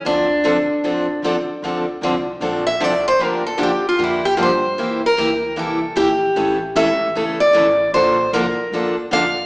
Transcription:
X:1
M:4/4
L:1/8
Q:"Swing" 1/4=152
K:Dm
V:1 name="Steel-string acoustic guitar"
D6 z2 | z4 z e d c | B A G F E G c2- | c B3 A2 G2- |
G z e3 d3 | c2 B3 z f2 |]
V:2 name="Steel-string acoustic guitar"
[D,F,CDA] z [D,F,CDA] z [D,F,CDA] z [D,F,CDA] z | [D,F,CDA] z [D,F,CDA] z [D,F,CDA] z [D,F,CDA] z | [D,F,B,DG] z [D,F,B,DG] z [D,F,B,DG] z [D,F,B,DG] z | [E,B,EG] z [E,B,EG] z [E,B,EG] z [E,B,EG] z |
[E,A,^CEA] z [E,A,CEA] z [E,A,CEA] z [E,A,CEA] z | [D,F,B,DA] z [D,F,B,DA] z [D,F,B,DA] z [D,F,B,DA] z |]
V:3 name="Steel-string acoustic guitar"
[D,F,CDA] z [D,F,CDA] z [D,F,CDA] z [D,F,CDA] z | [D,F,CDA] z [D,F,CDA] z [D,F,CDA] z [D,F,CDA] z | [D,F,B,DG] z [D,F,B,DG] z [D,F,B,DG] z [D,F,B,DG] z | [E,B,EG] z [E,B,EG] z [E,B,EG] z [E,B,EG] z |
[^C,E,A,^CA] z [C,E,A,CA] z [C,E,A,CA] z [C,E,A,CA] z | [D,F,B,DA] z [D,F,B,DA] z [D,F,B,DA] z [D,F,B,DA] z |]
V:4 name="Upright bass" clef=bass
D,,4 A,,,4 | D,,2 C,,2 B,,,2 C,,2 | D,,2 E,,2 F,,2 G,,2 | E,,2 D,,2 C,,2 B,,,2 |
A,,,2 ^G,,,2 =G,,,2 A,,,2 | B,,,2 C,, z D,,2 F,,2 |]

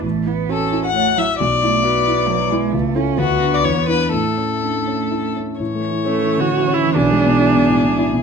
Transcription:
X:1
M:3/4
L:1/16
Q:1/4=133
K:A
V:1 name="Violin"
z4 A3 f3 e2 | d8- d2 z2 | z4 F3 d c2 B2 | A8- A2 z2 |
c12 | G12 |]
V:2 name="Viola"
z12 | z12 | z12 | z12 |
z4 A,3 F3 E2 | D8- D2 z2 |]
V:3 name="Grand piano"
A,,,2 E2 F2 E2 c2 E2 | B,,,2 E2 F2 E2 B2 E2 | C,,2 [EA]2 D,,2 [DF]2 E,,2 [DE]2 | A,,2 C2 D2 C2 E2 C2 |
(3A,,2 A,2 E,2 (3C2 E,2 D,2 (3E,2 C2 E,2 | (3B,,,2 G,2 B,,2 (3E2 B,,2 A,,2 (3B,,2 E2 B,,2 |]
V:4 name="Cello"
A,2 B,2 C4 A,2 F,2 | G,2 A,2 B,4 F,2 G,2 | A,2 C2 B,8 | A,8- A,2 z2 |
E,12- | E,12 |]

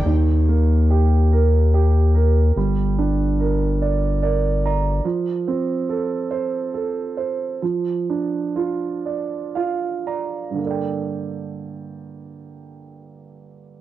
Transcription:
X:1
M:6/8
L:1/8
Q:3/8=47
K:Gm
V:1 name="Grand piano"
E, B, G B G B | G, D B d [Bd] [db] | F, C A c A c | F, D F d [Ff] [db] |
[G,,D,B,Adg]6 |]
V:2 name="Analog synth bass" clef=bass
E,,6 | G,,,6 | z6 | z6 |
z6 |]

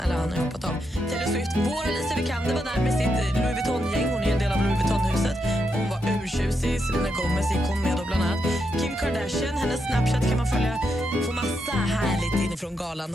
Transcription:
X:1
M:3/4
L:1/8
Q:"Swing" 1/4=201
K:Ephr
V:1 name="Violin"
z6 | z f ^f g ^g _b | b a ^g f e d | ^c ^d e =d ^d ^f |
z d e3 g- | g a3 d e- | e2 g2 a2 | z3 e' d' c' |
b a ^g b a _b | b3 a ^g f | e B z a ^g =g | ^f A ^c f ^g a |
b c' ^c' e' d' c' | c' e g c'2 z |]
V:2 name="Steel-string acoustic guitar"
[D,F,B,D] z [D,F,B,D] z [D,F,B,D] z | [E,^G,B,E^G] z [E,G,B,EG] z [E,G,B,EG] z | [E,B,D^G] z [E,B,DG] z [E,B,DG] z | [B,,^F,A,^D^F] z [B,,F,A,DF] z [B,,F,A,DF] z |
[E,B,D^G] z [E,B,DG] z [E,B,DG] z | [E,G,CEA] z [E,G,CEA] z [E,G,CEA] z | [E,G,CEA] z [E,G,CEA] z [E,G,CEA] z | [E,B,D^G] z [E,B,DG] z [E,B,DG] z |
[D,F,B,D] z [D,F,B,D] z [D,F,B,D] z | [E,^G,B,E^G] z [E,G,B,EG] z [E,G,B,EG] z | [E,B,D^G] z [E,B,DG] z [E,B,DG] z | [B,,^F,A,^D^F] z [B,,F,A,DF] z [B,,F,A,DF] z |
[E,B,D^G] z [E,B,DG] z [E,B,DG] z | [E,G,CEA] z [E,G,CEA] z [E,G,CEA] z |]
V:3 name="Steel-string acoustic guitar"
[D,F,B,D] z [D,F,B,D] z [D,F,B,D] z | [E,^G,B,E^G] z [E,G,B,EG] z [E,G,B,EG] z | [E,B,D^GB] z [E,B,DGB] z [E,B,DGB] z | [B,,^D,^F,B,^DA] z [B,,D,F,B,DA] z [B,,D,F,B,DA] z |
[E,B,D^GB] z [E,B,DGB] z [E,B,DGB] z | [E,G,CEA] z [E,G,CEA] z [E,G,CEA] z | [E,G,CEA] z [E,G,CEA] z [E,G,CEA] z | [E,B,D^GB] z [E,B,DGB] z [E,B,DGB] z |
[D,F,B,D] z [D,F,B,D] z [D,F,B,D] z | [E,^G,B,E^G] z [E,G,B,EG] z [E,G,B,EG] z | [E,B,D^GB] z [E,B,DGB] z [E,B,DGB] z | [B,,^D,^F,B,^DA] z [B,,D,F,B,DA] z [B,,D,F,B,DA] z |
[E,B,D^GB] z [E,B,DGB] z [E,B,DGB] z | [E,G,CEA] z [E,G,CEA] z [E,G,CEA] z |]
V:4 name="Upright bass" clef=bass
D,,2 C,,2 D,,2 | E,,6 | E,,6 | B,,,6 |
E,,2 C,,2 B,,,2 | A,,,6 | A,,,6 | E,,,6 |
D,,6 | E,,6 | E,,2 D,,2 C,,2 | B,,,6 |
E,,6 | A,,,6 |]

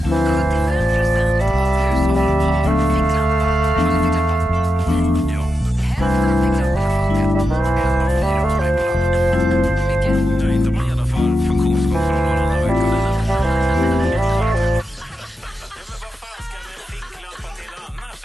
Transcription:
X:1
M:4/4
L:1/16
Q:"Swing 16ths" 1/4=81
K:C
V:1 name="Flute"
c3 d4 e4 e3 f2- | f12- f2 z2 | c3 d e3 e c3 d e f c2- | c8- c2 z6 |
c3 d e3 e c3 d e f d2 |]
V:2 name="Vibraphone"
[F,A,CE]2 z8 [F,A,CEG]2 z2 [F,A,B,D]2 | z4 [F,A,B,D]2 z4 [F,A,B,D]2 z4 | [G,A,DE]2 z4 [G,A,DE]2 z8 | z2 [G,A,CE]2 z2 [G,A,CE]2 z4 [_G,_B,_DF]4 |
z4 [A,CEF]2 z4 [A,CEG]2 z4 |]
V:3 name="Bassoon" clef=bass
E,3 F,4 G,4 G,3 A,2- | A,12- A,2 z2 | E,3 F, G,3 G, E,3 F, G, A, F,2- | F,8- F,2 z6 |
E,3 F, G,3 G, E,3 F, G, A, F,2 |]
V:4 name="Fingered electric bass" clef=bass
D,,4 A,,,4 C,,4 D,,2 _D,,2 | D,,4 E,,4 F,,2 E,,2 D,,2 B,,,2 | C,,4 G,,,4 B,,,2 C,,2 D,,3 z | F,,,4 G,,,4 A,,,2 B,,,2 _E,,2 _D,,2 |
D,,4 A,,,4 C,,2 E,,2 A,,,4 |]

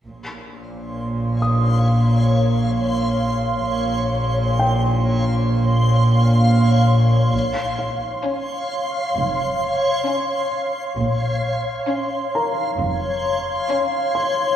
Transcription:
X:1
M:4/4
L:1/8
Q:1/4=66
K:Bbdor
V:1 name="Grand piano"
z3 e'4- e'- | e' z g6 | z f6 z | z3 [Bb]4 c' |]
V:2 name="Synth texture"
[dfc']8 | [dfc']8 | [dfc']8 | [dfc']8 |]
V:3 name="Violin section"
z8 | z8 | z2 D2 z2 D2 | z2 D2 z2 D2 |]
V:4 name="Cello section" clef=bass
B,,8 | B,,8 | B,,2 z2 F,,2 z2 | B,,2 z2 F,,2 z2 |]
V:5 name="Double bass section" clef=bass
B,,,8 | B,,,8 | B,,,2 z2 F,,,2 z2 | B,,,2 z2 F,,,2 z2 |]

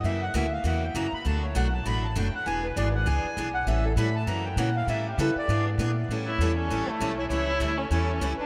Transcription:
X:1
M:4/4
L:1/8
Q:"Swing" 1/4=198
K:Amix
V:1 name="Accordion"
e f e =f ^f g ^a b | a c f a b a g f | ^g B d f g3 f | e A b a ^a g f =f |
e G B d2 z3 | z c2 A2 E2 c | c3 A A2 z B |]
V:2 name="Violin"
z8 | z8 | z8 | z8 |
z8 | z E2 C2 A,2 E | E3 C C2 z D |]
V:3 name="Steel-string acoustic guitar"
[C,E,^A,CF] z [C,E,A,CF] z [C,E,A,CF] z [C,E,A,CF] z | [B,,F,A,DF] z [B,,F,A,DF] z [B,,F,A,DF] z [B,,F,A,DF] z | [E,B,D^G] z [E,B,DG] z [E,B,DG] z [E,B,DG] z | [E,G,CEA] z [E,G,CEA] z [C,E,^A,CF] z [C,E,A,CF] z |
[E,G,CEA] z [E,G,CEA] z [E,B,D^G] z [E,B,DG] z | [E,G,CEA] z [E,G,CEA] z [E,G,CEA] z [E,G,CEA] z | [E,G,CEA] z [E,G,CEA] z [E,G,CEA] z [E,G,CEA] z |]
V:4 name="Upright bass" clef=bass
F,,2 D,,2 E,,2 F,, z | D,,2 B,,,2 A,,,2 F,,, z | E,,,2 ^G,,,2 C,, z B,,,2 | A,,,2 A,,2 F,,2 ^A,,2 |
A,,2 C, z ^G,,2 _B,,2 | A,,2 E,,2 A,,, z B,,,2 | C,,2 D,,2 E,,2 C,, z |]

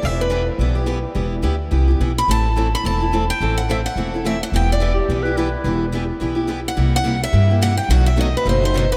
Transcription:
X:1
M:4/4
L:1/8
Q:"Swing" 1/4=214
K:Em
V:1 name="Steel-string acoustic guitar"
e B2 z4 z | z6 z b | a3 b a3 g- | g f e f3 e f |
g d2 z4 z | z6 z f- | f f2 e3 f g | f e ^d B c c c B |]
V:2 name="Clarinet"
z8 | z8 | z8 | z8 |
z3 G2 B E2- | E2 z6 | z8 | z8 |]
V:3 name="Steel-string acoustic guitar"
[E,B,EG] z [E,B,EG] z [E,B,EG] [B,EG] [E,B,EG] z | [E,B,EG] z [E,B,EG] z [E,B,EG] [B,EG] [E,B,EG] z | [E,A,CEA] z [E,A,CEA] z [E,A,CEA] [CEA] [E,A,CEA] z | [E,A,CEA] z [E,A,CEA] z [E,A,CEA] [CEA] [E,A,CEA] z |
[E,B,EG] z [E,B,EG] z [E,B,EG] [B,EG] [E,B,EG] z | [E,B,EG] z [E,B,EG] z [E,B,EG] [B,EG] [E,B,EG] z | [C,G,_B,EG] z [C,G,B,EG] z [C,G,B,EG] [B,EG] [C,G,B,EG] z | [B,,F,A,^DF] z [B,,F,A,DF] z [B,,F,A,DF] [A,DF] [B,,F,A,DF] z |]
V:4 name="Steel-string acoustic guitar"
[E,B,EGB] z [E,B,EGB] z [E,B,EGB] z [E,B,EGB] z | [E,B,EGB] z [E,B,EGB] z [E,B,EGB] z [E,B,EGB] z | [E,A,CEA] z [E,A,CEA] z [E,A,CEA] z [E,A,CEA] z | [E,A,CEA] z [E,A,CEA] z [E,A,CEA] z [E,A,CEA] z |
[E,B,EGB] z [E,B,EGB] z [E,B,EGB] z [E,B,EGB] z | [E,B,EGB] z [E,B,EGB] z [E,B,EGB] z [E,B,EGB] z | [C,G,_B,EG] z [C,G,B,EG] z [C,G,B,EG] z [C,G,B,EG] z | [B,,^D,F,B,^DA] z [B,,D,F,B,DA] z [B,,D,F,B,DA] z [B,,D,F,B,DA] z |]
V:5 name="Upright bass" clef=bass
E,,,4 B,,,4 | E,,,2 D,,2 C,,2 B,,,2 | A,,,4 E,,,4 | A,,,4 E,,,4 |
E,,,4 B,,,4 | E,,,4 B,,,4 | C,,4 G,,4 | B,,,4 F,,,4 |]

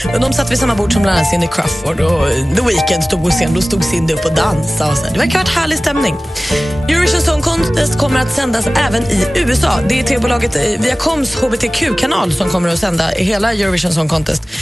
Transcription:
X:1
M:4/4
L:1/8
Q:"Swing" 1/4=112
K:Gm
V:1 name="Ukulele"
[df]3 [eg] [fa]3 z | z2 [eg]2 [cf]3 [ce] | [A^c]2 [c=e]4- [ce] z | [Ad]2 [Ac]2 [^FA]2 [Ac]2 |
[Bd]2 [Gc]2 [Bd]3 z | [K:Bb] [Bd]2 [Ac]2 [FB]2 [FA]2 |]
V:2 name="Ukulele"
[FABd] [FAd] [FABd]2 [FABd] [FAd] [FABd] [FAd] | [EGBc] [EBc] [EGBc]2 [EGBc] [EBc] [EGBc] [EBc] | [=EGA^c] [EGA] [EGAc]2 [EGAc] [EGA] [EGAc] [EGA] | [D^FAc] [DFA] [DFAc]2 [DFAc] [DFA] [DFAc] [DFA] |
[DFGB] [DFB] [DFGB]2 [DFGB] [DFB] [DFGB] [DFB] | [K:Bb] [DFB]2 [DFAB] [DFA] [DFB]2 [DFA]2 |]
V:3 name="Upright bass" clef=bass
B,,,3 F,, F,,2 G,, F,, | E,,3 B,,, B,,,4 | A,,,3 =E,, E,,4 | D,,3 A,,, A,,,4 |
G,,,3 D,, D,,4 | [K:Bb] z8 |]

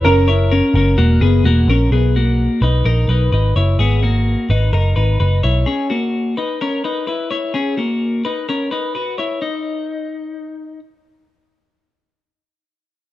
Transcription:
X:1
M:4/4
L:1/16
Q:1/4=128
K:B
V:1 name="Upright piano"
A12 z4 | z16 | z16 | z16 |
z16 | z16 | z16 |]
V:2 name="Clean electric guitar"
[CA]2 [Ec]2 [CA]2 [CA]2 [A,F]2 [B,G]2 [A,F]2 [CA]2 | [B,G]2 [A,F]4 [DB]2 [DA]2 [DB]2 [DB]2 [Ec]2 | [B,G]2 [A,F]4 [DB]2 [DA]2 [DB]2 [DB]2 [Ec]2 | [CG]2 [A,F]4 [DB]2 [CA]2 [DB]2 [EB]2 [Ec]2 |
[CG]2 [A,F]4 [DB]2 [CA]2 [DB]2 [FB]2 [Ec]2 | D12 z4 | z16 |]
V:3 name="Picked electric bass" clef=bass
F,,,4- F,,, z F,,,2 E,,,2 F,,,2 E,,,2 A,,,2 | B,,,4- B,,, z B,,,2 A,,,2 B,,,2 G,,,2 F,,,2 | G,,,4- G,,, z G,,,2 F,,,2 G,,,2 F,,,2 B,,,2 | z16 |
z16 | z16 | z16 |]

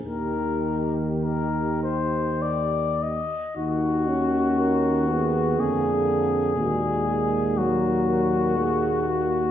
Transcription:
X:1
M:3/4
L:1/8
Q:1/4=59
K:Eb
V:1 name="Cornet"
B2 B c d e | [K:Ebm] G4 A2- | A2 G4 |]
V:2 name="French horn section"
G4- G z | [K:Ebm] G2 B A3 | G A B B A G |]
V:3 name="Euphonium"
E,4 z2 | [K:Ebm] E D2 C B,2 | A,2 G,2 B,2 |]
V:4 name="Trombone" clef=bass
E,4- E, z | [K:Ebm] E,4 =D,2 | B,,6 |]
V:5 name="Tuba" clef=bass
E,,4- E,, z | [K:Ebm] E,,4 F,,2 | E,,6 |]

